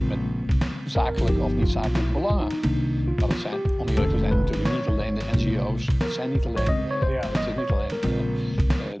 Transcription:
Already playing: A#1 C#3 G#3 C4
0.49 C2, kick, ride
0.61 snare, hi-hat pedal, ride
0.95 A#4, kick
1.17 A#1, ride
1.28 G1 F3 B3 D#4 G4, kick, ride
1.62 F4, kick
1.84 B1, snare, ride
1.95 E4, snare, hi-hat pedal, ride
2.18 F4
2.30 kick
2.40 D#4
2.50 snare, ride
2.63 C2 D#3 A#3 D4, ride
3.07 F4
3.18 A#1, kick, ride
3.31 snare, hi-hat pedal, ride
3.53 G4
3.65 kick
3.87 C2, ride
3.97 F1 D#3 A3 C#4 A4, kick, ride
4.31 B4, kick
4.53 G#1, snare, ride
4.65 C#5, snare, hi-hat pedal, ride
4.88 kick
5.00 G#1
5.21 snare, ride
5.33 A#1 C3 C#3 G#3, kick, ride
5.88 C2, kick, ride
6.01 A#4, snare, hi-hat pedal, ride
6.35 kick
6.56 A#1 C#5, ride
6.66 C#3 G#3 C4 D#5, kick, ride
6.91 C#5
7.02 C5, kick
7.23 G#1, snare, ride
7.35 D#5, snare, hi-hat pedal, ride
7.58 C#5
7.70 kick
7.90 A#4, snare, ride
8.03 A#1 C#3 G#3 C4, ride
8.58 C2, kick, ride
8.70 snare, hi-hat pedal, ride

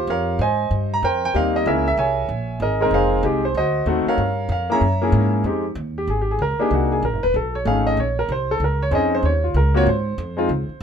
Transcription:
Already playing: F4 G4
0.07 F2 A#4 C#5 F5
0.39 G#2 C5 D#5 G#5
0.71 G2
0.94 A#5
1.03 F2 A#4 C5 G5
1.25 G5
1.34 D#2 G3 A#3 C4 D#4 F5
1.56 D#5
1.66 C#2 G#3 A#3 C#4 E4 G#4 A#4 E5
1.88 E5
1.98 C2 C#5 E5 G#5
2.29 A#1
2.60 G#1 G#4 A#4 D#5
2.80 G#3 C4 D#4 A#4
2.91 F1 G#4 C5 F5
3.23 C2 G#3 C4 D#4 G4
3.45 C5
3.55 D2 F#4 C5 D#5
3.86 D#2 A3 C4 D#4 F#4
4.06 A#4 C#5 F5, muted upright bass stroke
4.18 G2
4.49 F2 F5
4.70 A#3 C#4 E4 G#4 C#5 E5 A#5
4.81 F#2
5.02 A#3 C#4 E4 G#4
5.12 G#2
5.44 F2 G#3 C4 D#4 G4
5.75 D#2
5.98 G4
6.07 G#1 G#4
6.21 G4
6.31 G#4
6.39 C#2 A#4
6.59 A#3 D4 D#4 G4 G#4, muted upright bass stroke
6.71 C2 F#4
6.92 G#4
7.03 A#1 A#4
7.13 F#1
7.23 D#1 B4
7.34 B1 A4
7.55 C#5
7.65 G#1 A3 C#4 D#4 G#4 F5
7.87 D#5
7.97 A#1 C#5
8.19 A#4
8.29 C2 C5
8.51 A4
8.60 C#2
8.64 A#4
8.83 C#5
8.91 F2 C4 C#4 D#4 G#4 D#5
9.15 C5
9.23 D#2 C#5
9.44 F4
9.54 C#2 A#4
9.74 A#3 C4 F4 F#4 C#5
9.86 G#2 C5
10.18 F2
10.37 G#3 C4 D#4 F4
10.49 C#2
10.69 muted upright bass stroke

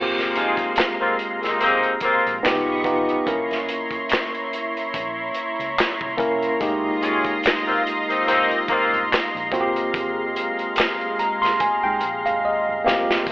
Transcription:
Already playing: G#1 G#3 A#3 C4 F4 F5 A#5 C6
0.03 G4
0.18 snare, closed hi-hat
0.35 D#4 F4 G#4, closed hi-hat
0.57 kick, closed hi-hat
0.76 snare, clap, closed hi-hat
1.00 A#3 C4 F4
1.19 closed hi-hat
1.41 A#3 C4 D#4, snare, closed hi-hat
1.60 A#3 C4 D#4, closed hi-hat
1.83 closed hi-hat
2.00 A#3 C4 F4, muted fingered electric bass stroke, kick, closed hi-hat
2.26 A#1, closed hi-hat
2.43 C#2 B3 D#4 F4 G4 D#5 B5 C#6, snare, clap, closed hi-hat
2.67 B1
2.84 G#1 B3 D#4 F4 G4, kick, closed hi-hat
3.09 closed hi-hat
3.26 G1 A#3 C#4 E4 A#4 C#5 A#5 C6, kick, closed hi-hat
3.51 snare, closed hi-hat
3.69 closed hi-hat
3.91 kick, closed hi-hat
4.09 snare, clap, closed hi-hat
4.34 closed hi-hat
4.53 closed hi-hat
4.77 closed hi-hat
4.94 A#1, kick, closed hi-hat
5.34 closed hi-hat
5.59 C#2, closed hi-hat
5.79 snare, clap, closed hi-hat
6.01 C2, kick
6.17 C2 A#3 C#4 E4 A#4, kick, closed hi-hat
6.42 closed hi-hat
6.60 F1 G#3 A#3 D#4 F4 G4 D#5, kick, closed hi-hat
7.02 C#4 F4 G#4, closed hi-hat
7.25 kick, closed hi-hat
7.43 snare, clap, closed hi-hat
7.67 A#3 C4 F4, closed hi-hat
7.87 closed hi-hat
8.08 A#3 C4 D#4, closed hi-hat
8.27 A#3 C4 D#4, closed hi-hat
8.51 closed hi-hat
8.68 A#3 C4 F4, muted fingered electric bass stroke, kick, closed hi-hat
8.93 G1, closed hi-hat
9.13 snare, clap, closed hi-hat
9.35 A#1, closed hi-hat
9.51 G#1 G#3 A#3 C4 F4 F#4 F5, kick, closed hi-hat
9.61 G4
9.76 closed hi-hat
9.94 G#1, kick, closed hi-hat
10.36 closed hi-hat
10.59 closed hi-hat
10.76 snare, clap, closed hi-hat
11.01 closed hi-hat
11.19 A#5, closed hi-hat
11.42 C6, snare, closed hi-hat
11.60 G#5, kick, closed hi-hat
11.84 G#2 G5
12.01 A#1, closed hi-hat
12.26 G#1 F5, closed hi-hat
12.45 D#5
12.69 G1
12.84 G1 A#3 C4 F4 G4 F5, snare
13.11 snare
13.25 C2 D#3 G3 A#3 C4 D#4 G4 D#5 A#5 C6, kick, closed hi-hat

